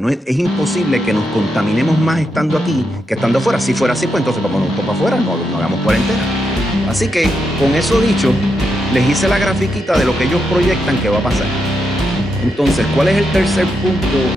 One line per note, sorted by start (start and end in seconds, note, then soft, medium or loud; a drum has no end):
0.45 1.13 C2 medium
0.45 1.13 G2 medium
0.45 1.13 C3 medium
1.13 1.80 D#2 medium
1.13 1.80 A#2 medium
1.13 1.81 D#3 medium
1.81 1.97 A#2 medium
1.81 1.98 F3 loud
1.98 2.25 C2 medium
1.98 2.26 G2 medium
2.33 muted distorted electric guitar stroke medium
2.50 2.66 A#2 medium
2.50 2.66 F3 loud
2.66 2.94 C2 medium
2.66 2.94 G2 medium
3.16 3.83 C2 loud
3.16 3.84 G2 loud
3.16 3.84 C3 loud
3.83 4.51 D#2 medium
3.83 4.51 A#2 loud
3.83 4.52 D#3 loud
4.52 4.68 G2 medium
4.52 4.69 D3 loud
4.69 4.85 C2 medium
4.69 4.84 G2 medium
4.85 5.19 G2 medium
4.85 5.19 D3 medium
4.85 5.20 G3 loud
5.21 5.54 F2 medium
5.21 5.54 C3 medium
5.21 5.54 F3 loud
5.54 5.70 D#2 medium
5.54 5.71 A#2 medium
5.71 5.87 G2 medium
5.71 5.88 D3 loud
5.88 6.53 C1 loud
5.88 6.55 C2 loud
5.88 6.55 G2 loud
5.88 6.56 C3 loud
5.88 kick loud
5.88 crash loud
5.88 crash medium
6.23 crash medium
6.56 6.72 A#1 medium
6.56 6.72 A#2 loud
6.56 6.72 F3 medium
6.56 kick loud
6.56 crash medium
6.73 7.05 C1 medium
6.73 7.00 C2 medium
6.73 7.01 G2 medium
6.90 crash medium
7.24 7.88 D#1 loud
7.24 7.91 D#2 medium
7.24 7.91 A#2 loud
7.24 7.91 D#3 loud
7.24 kick loud
7.24 snare loud
7.24 crash medium
7.58 crash medium
7.91 8.23 C1 medium
7.91 8.24 C2 loud
7.91 8.25 G2 loud
7.91 8.25 C3 loud
7.91 kick loud
7.91 crash medium
8.25 8.42 C1 medium
8.25 8.41 C2 medium
8.25 8.42 G2 medium
8.25 crash medium
8.43 8.59 C1 medium
8.43 8.57 C2 medium
8.43 8.58 G2 medium
8.59 9.23 C1 loud
8.59 9.26 C2 medium
8.59 9.26 G2 loud
8.59 9.26 C3 loud
8.59 kick loud
8.59 crash medium
8.94 crash medium
9.26 9.43 A#1 loud
9.26 9.43 A#2 medium
9.26 9.43 F3 loud
9.26 kick loud
9.26 crash medium
9.43 9.76 C1 medium
9.43 9.71 C2 medium
9.43 9.71 G2 medium
9.62 crash medium
9.94 10.59 D#1 loud
9.94 10.61 D#2 loud
9.94 10.62 A#2 loud
9.94 10.62 D#3 loud
9.94 kick loud
9.94 snare loud
9.94 crash medium
10.29 crash medium
10.62 10.95 C1 loud
10.62 10.95 C2 loud
10.62 10.96 G2 loud
10.62 10.96 C3 loud
10.62 kick loud
10.62 crash medium
10.82 snare soft
10.96 11.12 C1 medium
10.96 11.12 C2 medium
10.96 11.13 G2 medium
10.96 crash medium
11.14 11.30 C1 medium
11.14 11.29 C2 medium
11.14 11.30 G2 medium
11.31 11.95 C1 loud
11.31 11.98 C2 loud
11.31 11.98 G2 loud
11.31 11.98 C3 loud
11.31 kick loud
11.31 crash medium
11.65 crash medium
11.99 12.15 A#1 loud
11.99 12.15 A#2 medium
11.99 12.15 F3 loud
11.99 kick loud
11.99 crash medium
12.16 12.47 C1 medium
12.16 12.43 C2 medium
12.16 12.43 G2 medium
12.33 crash medium
12.66 13.30 D#1 medium
12.66 13.33 D#2 loud
12.66 13.34 A#2 loud
12.66 13.34 D#3 loud
12.66 kick loud
12.66 snare loud
12.66 crash medium
13.00 crash medium
13.34 13.66 C1 medium
13.34 13.67 C2 loud
13.34 13.67 G2 loud
13.34 13.68 C3 loud
13.34 kick loud
13.34 crash medium
13.68 13.84 C1 medium
13.68 13.84 C2 medium
13.68 13.84 G2 medium
13.68 crash medium
13.85 14.01 C1 medium
13.85 14.01 C2 medium
13.85 14.02 G2 medium
14.02 14.35 C1 loud
14.02 14.35 C2 loud
14.02 14.35 G2 loud
14.02 14.35 C3 loud
14.02 kick loud
14.02 crash medium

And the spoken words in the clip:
No es, es, imposible que nos contaminemos más estando aquí que estando afuera. Si fuera así, pues entonces vámonos para afuera, no, no hagamos cuarentena. Así que, con eso dicho, les hice la grafiquita de lo que ellos proyectan que va a pasar. Entonces, ¿cuál es el tercer punto?